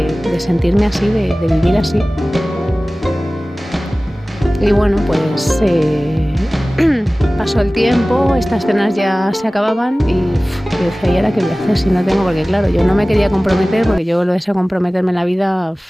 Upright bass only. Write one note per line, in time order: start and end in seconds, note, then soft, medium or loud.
0.00 0.55 A#1 medium
0.93 1.26 C2 medium
1.28 1.61 E2 medium
1.63 2.29 D#2 loud
2.33 2.99 E2 medium
3.03 3.69 F2 medium
3.73 4.06 D2 medium
4.07 4.40 G#1 medium
4.42 5.08 G1 loud
5.12 5.45 A1 medium
5.47 6.13 A#1 medium
6.51 6.85 C2 loud
6.86 7.19 E2 medium
7.21 7.87 D#2 loud
7.91 8.57 E2 medium
10.00 10.66 G1 loud
10.70 11.03 A1 medium
11.05 11.71 A#1 medium
12.10 12.43 G1 medium
12.44 12.77 E2 medium
12.79 13.45 D#2 loud
13.49 13.98 E2 medium